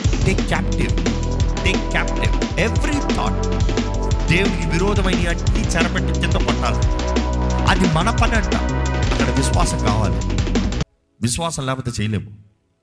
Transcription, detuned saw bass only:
\new Staff \with { instrumentName = "Detuned saw bass" } { \clef bass \time 4/4 \key e \minor \tempo 4 = 177 e,,4. r4. e,,4~ | e,,2. r4 | e,,4. r2 fis,,8~ | fis,,8 r2. e,,8 |
b,,4. r4. b,,4~ | b,,2. r4 | b,,4. r2 r8 | r1 | }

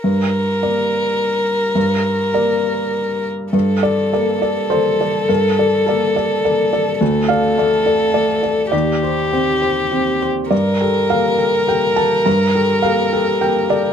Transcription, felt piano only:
\new Staff \with { instrumentName = "Felt piano" } { \time 3/4 \key g \minor \tempo 4 = 104 << { r2. | r2. | r8 d''4. c''4 | bes'4 a'4. r8 |
r8 f''4. d''4 | d''4 c''4 r4 | d''4 f''4 g''8 a''8 | bes''4 f''4 g''8 d''8 | } \\ { g,4 <bes bes' d''>2 | g,4 <bes bes' d''>2 | g,8 a'8 <bes a' d''>8 <a' d''>8 <bes a' d''>8 <a' d''>8 | g,8 <a' d''>8 <bes d''>8 <a' d''>8 <bes a' d''>8 <a' d''>8 |
d,8 <a' d''>8 <a a' d''>8 <a' d''>8 <a a'>8 <a' d''>8 | ees,8 <g' c''>8 <c' g'>8 <g' c''>8 <c' g' c''>8 <g' c''>8 | g,8 <g' a'>8 <bes g' a'>8 <g' a'>8 <bes g' a'>8 <g' a'>8 | g,8 <g' a'>8 <bes g' a'>8 <g' a'>8 <bes g' a'>8 <g' a'>8 | } >> }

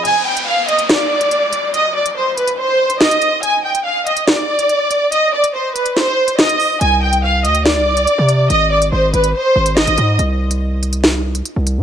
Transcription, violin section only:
\new Staff \with { instrumentName = "Violin section" } { \time 4/4 \key aes \lydian \tempo 4 = 142 aes''8 g''8 f''8 ees''8 d''2 | ees''8 d''8 c''8 b'8 c''4 ees''4 | aes''8 g''8 f''8 ees''8 d''2 | ees''8 d''8 c''8 b'8 c''4 ees''4 |
aes''8 g''8 f''8 ees''8 d''2 | ees''8 d''8 c''8 b'8 c''4 ees''4 | r1 | }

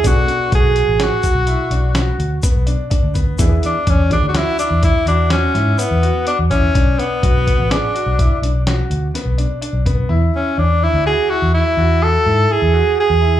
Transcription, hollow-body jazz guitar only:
\new Staff \with { instrumentName = "Hollow-body jazz guitar" } { \time 7/4 \key b \dorian \tempo 4 = 125 <b, b d' a'>4. r1 r4. | <e b d' gis'>8 r4 <e b d' gis'>8 r1 r4 | r1. r4 | r1. r4 | }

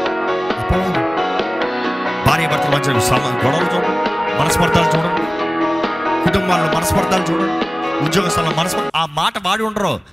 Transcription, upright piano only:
\new Staff \with { instrumentName = "Upright piano" } { \time 4/4 \key e \lydian \tempo 4 = 135 <e' fis' ais'>8 <e' fis' cis''>8 <e' fis' ais'>8 <e' fis' cis''>8 <e' fis' gis'>8 <e' fis' ais'>8 <e' fis' ais'>8 <cis' dis' b'>8~ | <cis' dis' b'>8 <cis' dis' b'>8 <cis' dis' b'>8 <cis' dis' b'>8 <cis' dis' cis''>8 <cis' dis' b'>8 <cis' dis' b'>8 <cis' dis' gis'>8 | <b gis' ais'>8 <b gis' ais'>8 <b gis' ais'>8 <b gis' ais'>8 <b gis' ais'>8 <b gis' ais'>8 <b gis' ais'>8 <dis' e' gis'>8~ | <dis' e' gis'>8 <dis' e' gis'>8 <dis' e' ais'>8 <dis' e' fis'>8 <dis' e' fis'>8 <dis' e' gis'>8 <dis' e' gis'>8 <dis' e' gis'>8 |
r1 | }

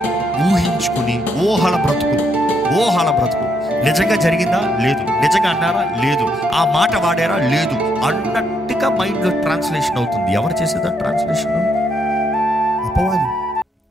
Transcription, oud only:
\new Staff \with { instrumentName = "Oud" } { \time 6/8 \key d \minor \tempo 4. = 132 f'8 f'8 g'8 f'8 g'8 f'8 | r2 a'8 g'8 | d'4. a'8 a'8 g'8 | f'4. e'4. |
d'8 f'8 e'8 e'4 f'8 | g'4. a'4. | g'8 f'4 a'8 a'8 g'8 | f'4. e'8 f'8 e'8 |
d'8 f'8 e'8 a'8 a'8 g'8 | f'4 r8 e'8.~ e'32 f'32 e'8 | d'2 r4 | r2. |
r2. | r2. | r2. | }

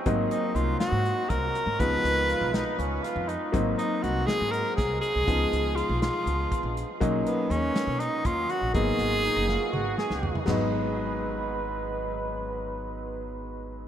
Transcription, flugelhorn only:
\new Staff \with { instrumentName = "Flugelhorn" } { \time 7/8 \key gis \dorian \tempo 4 = 121 bis16 r2. r16 | r4 eis'8 dis'8 cis'8 eis'8 dis'8~ | dis'16 r2. r16 | r2. r8 |
r2. r8 | r4 dis'8 eis'8 fis'8 gis'4 | b'2.~ b'8~ | b'2.~ b'8 | }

